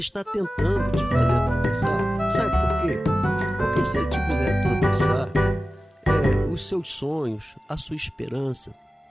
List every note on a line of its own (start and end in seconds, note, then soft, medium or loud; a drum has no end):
0.26 0.33 A4 medium
0.44 0.79 B4 medium
0.58 1.08 G1 medium
0.58 high bongo medium
0.58 high conga soft
0.58 claves medium
0.75 1.05 B3 medium
0.75 1.05 B4 medium
0.75 0.86 C5 medium
0.75 1.05 D5 medium
0.75 high conga soft
0.93 1.13 D5 medium
0.93 high bongo medium
0.93 high conga medium
1.11 1.60 E1 medium
1.11 1.26 B3 medium
1.11 1.26 B4 medium
1.11 1.26 D5 medium
1.11 1.46 E5 medium
1.11 claves medium
1.28 1.43 G#3 medium
1.28 1.44 G#4 medium
1.28 1.44 G#5 medium
1.28 high bongo medium
1.28 high conga soft
1.47 1.76 B3 medium
1.47 1.76 B4 medium
1.47 1.81 B4 medium
1.47 1.76 D5 medium
1.47 high conga soft
1.64 2.47 A1 medium
1.64 high bongo medium
1.64 low bongo medium
1.64 high conga soft
1.64 claves medium
1.82 1.96 G3 medium
1.82 1.97 G4 medium
1.82 2.16 C5 medium
1.82 1.97 G5 medium
1.82 high conga medium
1.99 2.28 G3 medium
1.99 2.28 G4 medium
1.99 2.29 G5 medium
1.99 high bongo medium
1.99 high conga soft
2.17 2.85 E5 medium
2.17 high conga soft
2.35 2.49 C4 medium
2.35 2.50 C5 medium
2.35 2.50 E5 medium
2.35 high bongo medium
2.35 high conga medium
2.35 claves medium
2.52 3.02 D2 medium
2.52 2.82 F#3 medium
2.52 2.82 F#4 medium
2.52 2.82 F#5 medium
2.52 high bongo soft
2.52 high conga soft
2.70 high bongo medium
2.70 high conga soft
2.88 3.17 A3 medium
2.88 3.17 A4 medium
2.88 3.18 C5 medium
2.88 high bongo soft
2.88 high conga soft
2.88 claves medium
3.06 3.88 G1 medium
3.06 3.25 A4 medium
3.06 high bongo medium
3.06 low bongo medium
3.06 high conga medium
3.23 3.52 F#3 medium
3.23 3.53 F#4 medium
3.23 3.51 B4 medium
3.23 3.53 F#5 medium
3.23 high bongo soft
3.23 high conga medium
3.41 high bongo medium
3.41 high conga soft
3.41 claves medium
3.53 3.59 B4 medium
3.59 3.88 B2 medium
3.59 3.88 A4 medium
3.59 3.92 C5 medium
3.59 3.88 D5 medium
3.59 high conga soft
3.76 high bongo medium
3.76 high conga medium
3.94 4.44 D2 medium
3.94 4.09 B3 medium
3.94 4.09 B4 medium
3.94 4.09 D5 medium
3.94 4.03 D5 medium
3.94 claves medium
4.12 4.27 F#3 medium
4.12 4.27 F#4 medium
4.12 4.27 F#5 medium
4.12 4.79 G5 medium
4.12 high bongo medium
4.12 high conga soft
4.29 4.58 B3 medium
4.29 4.58 B4 medium
4.29 4.59 D5 medium
4.29 high conga soft
4.47 4.80 G1 medium
4.47 high bongo medium
4.47 low bongo medium
4.47 high conga soft
4.47 claves medium
4.65 4.79 F#3 medium
4.65 4.80 F#4 medium
4.65 4.80 F#5 medium
4.65 high conga medium
4.81 4.95 G1 medium
4.81 4.94 F#4 medium
4.81 4.94 G4 medium
4.81 4.94 B4 medium
4.81 4.94 D5 medium
4.81 high bongo medium
4.81 high conga medium
4.81 claves medium
4.99 5.13 G1 medium
4.99 5.12 F#4 medium
4.99 5.12 G4 medium
4.99 5.12 B4 medium
4.99 5.12 D5 medium
4.99 high bongo medium
4.99 high conga medium
4.99 claves medium
5.35 5.49 G1 medium
5.35 5.47 F#4 medium
5.35 5.47 G4 medium
5.35 5.48 G4 medium
5.35 5.47 B4 medium
5.35 5.48 B4 medium
5.35 5.47 D5 medium
5.35 high bongo medium
5.35 high conga medium
5.35 claves loud
6.06 6.19 G1 medium
6.06 6.18 F#4 medium
6.06 6.18 G4 medium
6.06 6.19 G4 medium
6.06 6.18 B4 medium
6.06 6.19 B4 medium
6.06 6.19 D5 medium
6.06 high bongo medium
6.06 high conga loud
6.06 claves medium
6.24 6.41 G1 medium
6.24 6.40 G3 medium
6.24 6.41 D4 medium
6.24 6.41 F#4 medium
6.24 6.41 G4 medium
6.24 6.41 A4 medium
6.24 6.41 B4 medium
6.24 low bongo medium
6.24 low conga medium
6.24 claves medium